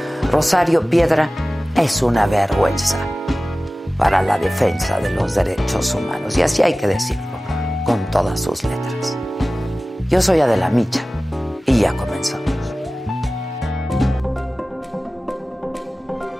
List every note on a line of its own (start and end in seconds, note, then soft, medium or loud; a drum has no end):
0.00 0.80 C#3 medium
0.00 0.23 B3 medium
0.00 0.23 D#4 medium
0.00 0.80 D#4 medium
0.00 0.80 F#4 medium
0.00 0.24 A4 loud
0.00 0.80 B4 medium
0.00 0.23 D5 medium
0.23 0.41 A1 loud
0.23 0.46 B2 medium
0.23 0.47 A3 medium
0.23 0.47 C#4 medium
0.23 0.47 D#4 medium
0.23 2.50 B4 loud
0.23 kick medium
0.23 snare loud
0.23 ride medium
0.61 muted fingered electric bass stroke soft
0.61 ride medium
0.82 1.34 B2 medium
0.99 1.75 C#4 medium
0.99 1.76 D#4 medium
0.99 1.77 G#4 medium
0.99 kick medium
0.99 ride medium
1.37 1.73 D#2 loud
1.37 1.63 A3 medium
1.37 1.62 C#4 medium
1.37 1.61 D#4 medium
1.37 ride medium
1.76 1.99 B2 medium
1.76 2.00 A3 loud
1.76 2.00 C#4 loud
1.76 2.01 D#4 loud
1.76 muted fingered electric bass stroke soft
1.76 snare loud
1.76 ride medium
1.96 2.31 A1 loud
2.14 2.38 C#4 medium
2.14 2.38 D#4 medium
2.14 2.39 F#4 medium
2.14 2.39 B4 medium
2.14 ride medium
2.51 3.07 F#1 loud
2.51 2.76 F#3 medium
2.51 3.28 A#3 loud
2.51 2.76 A#3 medium
2.51 2.76 C#4 medium
2.51 2.76 E4 medium
2.51 3.29 E4 medium
2.51 2.76 E4 medium
2.51 2.76 G#4 medium
2.51 3.29 G#4 loud
2.51 2.77 G#4 medium
2.51 2.76 A#4 loud
2.51 kick loud
2.51 ride medium
2.90 3.86 C#4 medium
2.90 3.86 E4 medium
2.90 3.85 G#4 medium
2.90 3.86 A#4 loud
2.90 ride medium
3.11 muted fingered electric bass stroke soft
3.28 3.64 E1 loud
3.28 3.52 F#3 medium
3.28 3.53 A#3 medium
3.28 3.53 E4 loud
3.28 3.53 G#4 medium
3.28 kick medium
3.28 snare loud
3.28 ride medium
3.67 ride medium
3.87 4.22 F#1 loud
4.04 4.82 A#3 medium
4.04 4.82 E4 medium
4.04 4.83 G#4 medium
4.04 4.26 F#5 loud
4.04 kick medium
4.04 ride medium
4.28 4.44 E5 loud
4.43 4.98 F#2 medium
4.43 4.69 A#3 soft
4.43 4.68 E4 medium
4.43 4.67 G#4 medium
4.43 4.64 D5 medium
4.43 ride medium
4.67 4.83 F#5 medium
4.81 5.05 F#3 medium
4.81 5.06 A#3 medium
4.81 5.06 E4 medium
4.81 5.06 G#4 loud
4.81 5.03 E5 medium
4.81 kick medium
5.02 5.37 A#1 medium
5.02 5.21 D5 medium
5.20 5.44 C#4 medium
5.20 5.44 E4 medium
5.20 5.44 G#4 medium
5.20 5.44 A#4 medium
5.20 5.59 B4 loud
5.20 mid tom medium
5.40 kick medium
5.57 5.94 B1 loud
5.57 5.82 B2 medium
5.57 5.82 D#3 medium
5.57 5.83 A3 medium
5.57 6.34 B3 medium
5.57 5.83 C#4 medium
5.57 6.35 D#4 medium
5.57 5.83 D#4 medium
5.57 5.83 F#4 medium
5.57 5.83 A4 medium
5.57 6.35 A4 medium
5.57 5.96 D5 medium
5.57 kick loud
5.57 crash loud
5.97 6.92 C#3 medium
5.97 6.92 D#4 medium
5.97 6.92 F#4 medium
5.97 6.92 A4 medium
5.97 6.74 D5 medium
5.97 closed hi-hat medium
6.35 6.53 A1 medium
6.35 6.58 B2 medium
6.35 6.59 D#3 medium
6.35 6.59 A3 medium
6.35 6.60 C#4 medium
6.35 kick medium
6.35 snare loud
6.35 closed hi-hat medium
6.73 6.94 F#5 medium
6.73 muted fingered electric bass stroke soft
6.73 closed hi-hat medium
6.94 7.46 B2 medium
6.94 7.12 A5 medium
7.11 7.88 C#4 medium
7.11 7.88 D#4 medium
7.11 7.89 G#4 medium
7.11 7.49 F#5 medium
7.11 kick medium
7.11 closed hi-hat medium
7.49 7.85 D#2 medium
7.49 7.75 D#3 soft
7.49 7.74 A3 soft
7.49 7.73 C#4 medium
7.49 8.25 F#5 medium
7.49 closed hi-hat medium
7.88 8.12 B2 medium
7.88 8.12 D#3 medium
7.88 8.12 A3 medium
7.88 8.13 C#4 medium
7.88 muted fingered electric bass stroke soft
7.88 snare loud
7.88 closed hi-hat medium
8.08 8.43 A1 medium
8.26 8.50 C#4 medium
8.26 8.50 D#4 medium
8.26 8.51 F#4 medium
8.26 8.51 A4 medium
8.26 closed hi-hat medium
8.63 9.19 B2 loud
8.63 9.40 C#4 loud
8.63 8.89 C#4 medium
8.63 9.41 D#4 medium
8.63 8.89 D#4 medium
8.63 8.89 F#4 medium
8.63 8.89 A4 medium
8.63 9.41 A4 loud
8.63 kick loud
8.63 closed hi-hat medium
9.02 9.98 C#4 medium
9.02 9.98 D#4 medium
9.02 9.98 F#4 medium
9.02 9.98 A4 medium
9.02 closed hi-hat medium
9.23 muted fingered electric bass stroke soft
9.40 9.76 A1 loud
9.40 9.64 B2 medium
9.40 9.65 D#3 medium
9.40 9.65 A3 medium
9.40 9.66 C#4 medium
9.40 kick medium
9.40 snare loud
9.40 closed hi-hat medium
9.79 closed hi-hat medium
10.00 10.35 B1 medium
10.16 10.93 C#4 medium
10.16 10.94 D#4 medium
10.16 10.94 A4 loud
10.16 kick medium
10.16 closed hi-hat medium
10.55 11.10 B2 medium
10.55 10.81 D#3 medium
10.55 10.80 A3 medium
10.55 10.79 C#4 medium
10.55 closed hi-hat medium
10.94 11.18 B2 medium
10.94 11.18 D#3 medium
10.94 11.19 A3 medium
10.94 11.19 C#4 loud
10.94 snare loud
10.94 closed hi-hat medium
11.14 11.50 D#2 medium
11.32 11.57 C#4 medium
11.32 11.57 D#4 medium
11.32 11.57 F#4 medium
11.32 11.57 G#4 medium
11.32 closed hi-hat medium
11.69 12.06 B1 medium
11.69 12.47 B3 medium
11.69 11.95 C#4 medium
11.69 11.95 D#4 medium
11.69 12.47 D#4 medium
11.69 11.95 F#4 medium
11.69 11.95 A4 medium
11.69 12.09 D5 medium
11.69 kick loud
11.69 closed hi-hat medium
12.08 13.04 C#3 medium
12.08 13.04 D#4 medium
12.08 13.04 F#4 medium
12.08 13.04 A4 medium
12.08 12.88 D5 medium
12.08 closed hi-hat medium
12.47 12.66 A1 loud
12.47 12.71 B2 medium
12.47 12.71 D#3 medium
12.47 12.72 A3 medium
12.47 12.72 C#4 medium
12.47 kick medium
12.47 snare loud
12.47 closed hi-hat medium
12.85 13.07 F#5 medium
12.85 muted fingered electric bass stroke soft
12.85 closed hi-hat medium
13.06 13.59 B2 medium
13.06 13.25 A5 medium
13.21 13.99 C#4 medium
13.21 14.00 D#4 medium
13.21 14.00 A4 medium
13.21 kick medium
13.21 closed hi-hat medium
13.26 13.62 F#5 medium
13.62 13.98 D#2 medium
13.62 13.88 D#3 soft
13.62 13.87 A3 soft
13.62 13.86 C#4 medium
13.62 14.20 F#5 medium
13.62 closed hi-hat medium
14.00 14.20 B2 medium
14.00 14.20 D#3 medium
14.00 14.20 A3 medium
14.00 14.20 C#4 medium
14.00 muted fingered electric bass stroke soft
14.00 snare loud
14.00 closed hi-hat medium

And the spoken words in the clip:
Rosario Piedra es una vergüenza. para la defensa de los derechos humanos. Y así hay que decirlo, con todas sus letras. Yo soy Adela Micha y ya comenzamos.